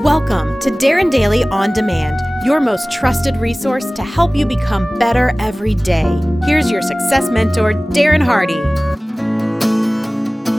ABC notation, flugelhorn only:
X:1
M:4/4
L:1/16
Q:"Swing 16ths" 1/4=80
K:Ebm
V:1 name="Flugelhorn"
d4 e4 g6 f2- | f3 z e2 =d8 z2 | z2 g f3 e4 z2 d4 |]